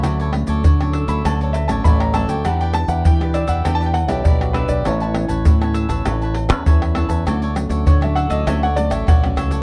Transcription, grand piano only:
Already playing: B5
1.09 B5
1.26 A5
1.42 C#5
1.53 E5
1.68 A5
1.84 B5
2.00 A#5
2.14 A5
2.29 G5
2.46 F#5
2.61 G5
2.74 A5
2.89 F#5
3.07 G5
3.23 B4
3.34 D5
3.49 F#5
3.65 G5
3.75 A5
3.86 G5
3.94 F#5
4.08 E5
4.24 D5
4.42 F#4
4.53 B4
4.69 D5
4.85 C#5
7.87 C#5
8.04 E5
8.15 F#5
8.30 D#5
8.47 E5
8.63 F#5
8.76 D5
8.91 E5
9.08 F#5

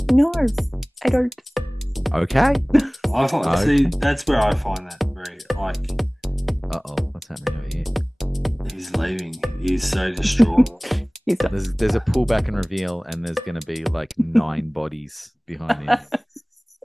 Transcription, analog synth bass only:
0.34 F#1
0.73 F#1
1.07 C#2
1.57 F#1
1.96 F#1
2.30 F#1
2.69 F#1
3.04 C#2
3.53 F#1
3.92 F#1
4.27 F#1
4.66 F#1
5.01 C#2
5.50 F#1
5.89 F#1
6.24 F#1
6.63 F#1
6.98 C#2
7.47 F#1
7.86 F#1
8.21 F#1
8.59 F#1
8.94 C#2
9.43 F#1
9.82 F#1
10.17 F#1
10.56 F#1
10.91 C#2
11.40 F#1
11.79 F#1
12.14 F#1
12.53 F#1

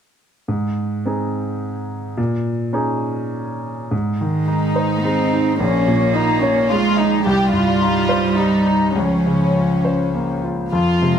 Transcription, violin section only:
4.48 D#4
5.60 C#4
6.15 D#4
6.41 C#4
6.70 F4
6.98 D#4
7.25 G4
7.51 F4
8.37 D#4
8.94 C#4
10.72 F4

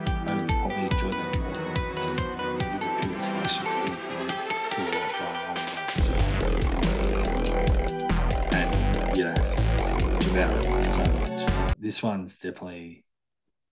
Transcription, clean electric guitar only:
0.07 G4
0.28 G4
0.49 A4
0.70 G4
0.91 B4
1.12 B4
1.76 B4
1.97 B4
2.18 C5
2.39 B4
2.60 G4
2.81 A4
3.45 G4
3.66 A4
4.29 G4
4.50 A4
4.71 G4
4.92 A4
5.14 G4
5.35 G4
5.56 G4
5.77 G4

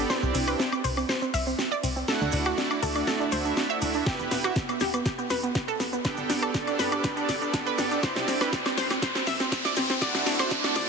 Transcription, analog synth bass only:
0.23 C2
0.35 C2
0.84 C2
1.34 C2
1.83 C2
2.21 D2
2.33 D2
2.83 D2
3.32 D2
3.82 D2
4.19 E1
4.31 E1
4.81 E1
5.30 E1
5.80 E1
6.18 G1
6.30 G1
6.79 G1
7.29 G1
7.78 G1
8.16 C2
8.28 C2
8.78 C2
9.27 C2
9.77 C2
10.14 D2
10.26 D2
10.76 D2

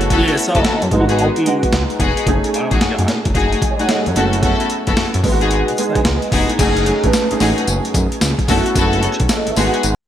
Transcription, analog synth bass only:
Already playing: F#1
0.55 F#1
0.65 F#2
0.83 F#2
0.92 G#1
1.73 C#2
2.00 F1
2.27 F#1
2.72 A1
2.81 F#2
2.99 F#2
3.26 F#1
3.35 F#1
4.07 F#2
4.16 F#1
4.88 F#1
4.97 F#2
5.15 F#2
5.24 G#1
6.05 C#2
6.32 F1
6.59 F#1
7.04 A1
7.31 A1
7.41 A1
7.68 F#1
7.95 F#2
8.22 C#2
8.49 F#1
8.76 F#1
9.20 B1
9.47 G#1
9.57 G#1
9.84 G#1

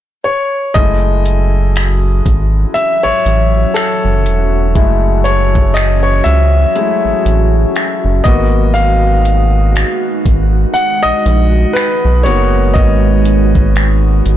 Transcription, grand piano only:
0.24 C#5
0.74 G#3 A3 E4 D#5
2.74 E5
3.03 C#5
3.74 A4
4.75 G#3 A3 E4
5.24 C#5
5.74 D#5
6.03 C#5
6.24 E5
6.75 G#3 A3 E4
8.24 A#3 B3 F#4 D#5
8.74 F5
10.74 F#5
11.03 D#5
11.73 B4
12.23 A#3 B3 F#4 C#5
12.74 D#5

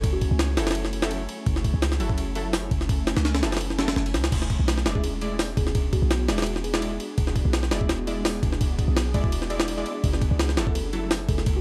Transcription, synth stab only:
Already playing: F#3 E4 A4
0.57 F#3 E4 A4
1.02 F#3 E4 A4
2.00 F#3 E4 A4
2.36 F#3 E4 A4
3.43 F#3 E4 A4
3.78 F#3 E4 A4
4.86 G#3 E4 D5
5.21 G#3 E4 D5
6.28 G#3 E4 D5
6.74 G#3 E4 D5
7.71 G#3 E4 D5
8.07 G#3 E4 D5
9.14 G#3 E4 D5
9.50 G#3 E4 D5
9.77 G#3 E4 D5
10.57 F#3 E4 A4
10.93 F#3 E4 A4

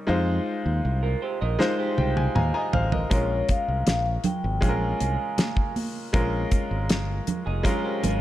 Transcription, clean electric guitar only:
1.03 F4 A#4
1.22 G4 C5
1.41 A#4 D#5
1.79 G4 C5
7.46 D#4 G#4
7.65 F4 A#4
7.84 G4 C5
8.03 G#4 C#5

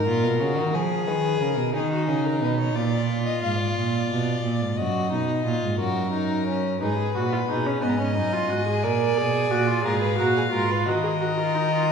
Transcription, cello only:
0.07 A#2
0.23 B2
0.40 C#3
0.57 D#3
0.73 F3
1.07 D#3
1.41 C#3
1.57 B2
1.75 D#3
2.08 C#3
2.42 B2
2.75 A#2
3.42 G#2
3.76 A#2
4.10 B2
4.44 A#2
4.61 G#2
4.78 F#2
5.12 B2
5.46 A#2
5.63 G#2
5.80 F#2
6.82 G#2
7.16 A#2
7.49 B2
7.83 G#2
8.17 F#2
8.50 G#2
8.84 A#2
9.18 B2
9.51 A#2
9.85 G#2
10.19 A#2
10.53 G#2
10.87 D#3

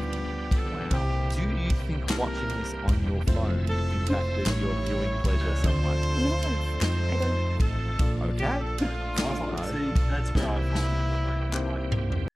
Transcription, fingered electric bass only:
Already playing: D2
0.51 B1
0.91 C2
2.88 E1
3.27 F1
4.46 A1
5.24 C#2
5.64 D2
6.81 F2
7.60 A1
7.99 A#1
9.96 B1
10.35 C2

